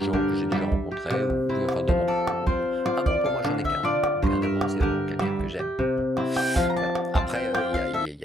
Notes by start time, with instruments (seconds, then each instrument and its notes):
Already playing: kora G2 D4 F4, mandolin A#4
0.13 kora D3 G4, mandolin A#4, calabash thump
0.52 kora G3 E5, calabash click
0.62 calabash click
0.72 calabash thump
0.91 kora G4
1.10 kora C3, calabash click
1.21 calabash click
1.30 calabash thump, calabash click
1.49 kora C4 E4
1.69 calabash click
1.88 kora F3, calabash thump, calabash click
2.08 mandolin A4, kora D5, calabash click
2.18 calabash click
2.27 calabash click
2.46 kora C4 F4, mandolin C5, calabash thump
2.85 kora F4 D5, calabash click
2.96 calabash click
3.06 mandolin D5, calabash thump
3.24 kora A4, mandolin F5
3.44 kora D3, calabash click
3.55 calabash click
3.64 mandolin E5, calabash thump, calabash click
3.83 kora D4 F4, mandolin D5
4.04 calabash click
4.22 kora G2, mandolin C5, calabash thump
4.42 mandolin A#4, kora E5, calabash click
4.61 calabash click
4.80 kora D3 G4, mandolin A#4, calabash thump, calabash click
5.19 kora G3 E5, calabash click
5.39 calabash thump, calabash click
5.59 kora G4
5.78 kora C3, calabash thump
5.98 calabash thump
6.17 kora C4 E4, calabash click
6.36 mandolin G5, calabash click
6.56 kora F3, mandolin F5, calabash thump, calabash click
6.70 mandolin A#5
6.76 kora D5, mandolin A5, calabash click
6.86 calabash click
6.95 calabash click
7.15 kora C4 F4, mandolin A5, calabash thump
7.35 mandolin G5
7.54 kora F4 D5, mandolin G5, calabash click
7.64 calabash click
7.74 mandolin F5, calabash thump
7.93 kora A4, mandolin E5